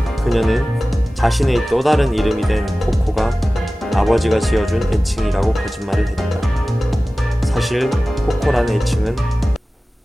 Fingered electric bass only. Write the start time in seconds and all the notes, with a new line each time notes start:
0.17 G#1
0.43 A#1
0.67 A#2
0.81 A#1
1.17 A#1
2.17 F1
2.43 F1
2.67 F2
2.81 F1
3.18 F1
3.56 F2
4.18 D#2
4.43 F1
4.68 F2
4.82 F1
5.18 F1
6.17 F2
6.43 A#1
6.68 A#2
6.81 A#1
7.17 A#1
7.56 A#2
8.17 G#1
8.43 A#1
8.68 A#2
8.81 A#1
9.17 A#1